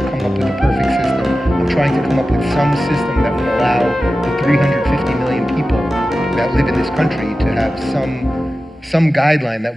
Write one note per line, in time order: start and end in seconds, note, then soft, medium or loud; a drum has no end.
0.00 0.09 E3 medium
0.00 0.17 C5 medium
0.19 0.43 G2 loud
0.19 davul high medium
0.31 davul high soft
0.40 0.50 E3 medium
0.40 0.49 C4 medium
0.40 0.62 E5 loud
0.40 davul high medium
0.60 0.86 C2 loud
0.60 0.67 G5 loud
0.60 davul low loud
0.65 0.71 G#5 medium
0.70 0.78 G5 loud
0.70 davul high soft
0.77 0.90 F5 loud
0.84 0.93 E3 medium
0.84 0.93 C4 medium
0.84 davul high medium
0.91 1.06 F5 loud
0.91 davul high soft
1.04 1.29 C2 loud
1.04 1.22 E5 medium
1.04 davul high medium
1.15 davul high soft
1.20 1.48 C5 medium
1.25 1.36 E3 medium
1.25 1.35 C4 medium
1.25 davul high medium
1.35 davul high soft
1.45 1.70 F2 loud
1.45 1.56 A3 medium
1.45 1.54 C4 medium
1.45 davul low loud
1.50 1.59 F4 medium
1.50 1.59 A4 medium
1.59 1.67 F#4 medium
1.59 1.66 A#4 medium
1.64 1.74 F4 medium
1.64 1.71 A4 medium
1.64 davul high medium
1.69 1.78 A3 medium
1.69 1.78 C4 soft
1.69 1.84 F#4 medium
1.69 1.81 A#4 medium
1.78 1.94 F4 medium
1.78 1.92 A4 medium
1.78 davul high soft
1.88 2.13 C2 medium
1.88 1.99 A3 medium
1.88 1.98 C4 medium
1.88 2.03 F#4 medium
1.88 davul high medium
1.93 2.04 C4 medium
2.02 2.26 C#4 medium
2.02 2.22 F4 medium
2.10 2.20 A3 medium
2.10 2.19 C4 medium
2.10 davul high medium
2.21 2.29 F4 medium
2.21 2.24 F#4 medium
2.21 davul high soft
2.25 2.27 D#4 medium
2.25 2.34 F#4 medium
2.30 2.55 A#1 loud
2.30 2.41 A#3 medium
2.30 2.40 C#4 medium
2.30 2.37 D#4 medium
2.30 2.54 F4 medium
2.30 davul low loud
2.35 2.57 C#4 medium
2.51 2.62 A#3 medium
2.51 2.61 C#4 medium
2.51 2.74 A4 loud
2.51 davul high medium
2.55 2.75 F4 medium
2.63 davul high soft
2.73 2.97 F#1 medium
2.73 2.83 A#3 medium
2.73 2.82 C#4 medium
2.73 3.20 F4 medium
2.73 3.19 A#4 medium
2.73 davul high medium
2.94 3.05 A#3 medium
2.94 3.03 C#4 medium
2.94 davul high medium
3.06 davul high soft
3.16 3.40 F1 loud
3.16 3.27 A3 medium
3.16 3.25 C4 medium
3.16 3.28 A4 loud
3.16 davul low loud
3.20 3.29 F4 medium
3.29 3.42 F4 medium
3.29 3.40 A4 medium
3.38 3.48 A3 medium
3.38 3.47 C4 medium
3.38 3.64 A4 medium
3.38 3.61 C5 loud
3.38 davul high medium
3.50 davul high soft
3.59 3.82 C2 loud
3.59 3.68 A3 medium
3.59 3.67 C4 medium
3.59 3.74 F4 medium
3.59 3.74 A4 loud
3.59 davul high medium
3.73 3.84 F#4 medium
3.73 3.82 A#4 medium
3.80 3.88 A3 medium
3.80 3.90 C4 medium
3.80 4.06 A4 medium
3.80 4.03 C5 loud
3.80 davul high medium
3.92 davul high soft
4.00 4.25 A#1 loud
4.00 4.09 A#3 medium
4.00 4.11 C#4 medium
4.00 4.11 A#4 medium
4.00 davul low medium
4.04 4.13 F4 loud
4.11 4.29 F4 medium
4.11 4.24 A4 medium
4.11 davul high soft
4.21 4.30 A#3 medium
4.21 4.31 C#4 medium
4.21 4.45 A#4 loud
4.21 davul high medium
4.28 4.50 F#4 medium
4.33 davul high soft
4.43 4.67 F#1 medium
4.43 4.52 A#3 medium
4.43 4.53 C#4 medium
4.43 4.85 C#5 loud
4.43 davul high medium
4.48 4.88 A#4 medium
4.54 davul high soft
4.64 4.73 A#3 medium
4.64 4.72 C#4 medium
4.64 davul high medium
4.76 davul high soft
4.84 5.08 F1 loud
4.84 4.95 A3 medium
4.84 4.93 C4 medium
4.84 5.00 F4 medium
4.84 4.99 A4 medium
4.84 davul low medium
4.98 5.19 F#4 medium
4.98 5.20 A#4 medium
5.07 5.16 A3 medium
5.07 5.15 C4 medium
5.07 davul high medium
5.17 5.31 F4 medium
5.17 5.28 A4 medium
5.17 davul high soft
5.27 5.51 C2 medium
5.27 5.37 A3 medium
5.27 5.37 C4 medium
5.27 5.39 C4 medium
5.27 5.36 F#4 loud
5.27 davul high medium
5.37 5.61 F4 medium
5.41 5.63 C#4 medium
5.48 5.60 A3 medium
5.48 5.57 C4 medium
5.48 davul high medium
5.59 5.71 D#4 medium
5.59 5.68 F#4 medium
5.59 davul high soft
5.69 5.92 A#1 medium
5.69 5.80 A#3 medium
5.69 5.78 C#4 medium
5.69 5.89 F4 loud
5.69 davul low medium
5.74 5.91 C#4 medium
5.91 6.01 A#3 medium
5.91 5.99 C#4 medium
5.91 6.14 F4 medium
5.91 6.11 A4 loud
5.91 davul high medium
6.03 davul high soft
6.09 6.34 F#1 loud
6.09 6.19 C#4 medium
6.09 6.56 A#4 loud
6.09 davul high medium
6.14 6.23 A#3 medium
6.14 6.55 F4 medium
6.33 6.44 A#3 medium
6.33 6.41 C#4 medium
6.33 davul high medium
6.44 davul high soft
6.53 6.77 F1 loud
6.53 6.64 A3 medium
6.53 6.63 C4 medium
6.53 6.70 F4 medium
6.53 6.67 A4 loud
6.53 davul low loud
6.65 6.89 F#4 medium
6.65 6.86 A#4 medium
6.75 6.84 A3 medium
6.75 6.83 C4 medium
6.75 davul high medium
6.85 6.97 F4 medium
6.85 6.96 A4 medium
6.85 davul high soft
6.96 7.19 C2 loud
6.96 7.05 A3 medium
6.96 7.05 C4 medium
6.96 7.10 C4 medium
6.96 7.09 F#4 medium
6.96 davul high medium
7.08 7.14 C#4 medium
7.08 7.14 D#4 medium
7.08 7.11 F4 medium
7.12 7.19 C4 soft
7.12 7.19 F4 medium
7.17 7.25 A3 medium
7.17 7.25 C4 medium
7.17 7.23 C#4 medium
7.17 7.39 D#4 medium
7.17 davul high medium
7.22 7.43 C4 medium
7.29 davul high soft
7.38 7.62 F1 loud
7.38 7.47 A3 medium
7.38 7.46 C4 medium
7.38 7.44 F4 medium
7.38 davul low loud
7.43 7.47 C4 medium
7.43 7.55 C4 medium
7.43 7.53 D#4 medium
7.50 8.02 F4 medium
7.50 davul high soft
7.55 8.03 C4 medium
7.60 7.68 A3 medium
7.60 7.68 C4 medium
7.60 davul high medium
7.72 davul high soft
7.80 8.04 C2 loud
7.80 7.91 A3 medium
7.80 7.90 C4 medium
7.80 davul high medium
7.93 davul high soft
8.00 8.12 A3 medium
8.00 8.09 C4 medium
8.00 davul high medium
8.15 davul high soft
8.20 8.43 F1 medium
8.20 8.41 C4 medium
8.20 8.42 F4 medium
8.20 davul low medium
8.25 8.43 A3 medium
8.25 8.44 C4 medium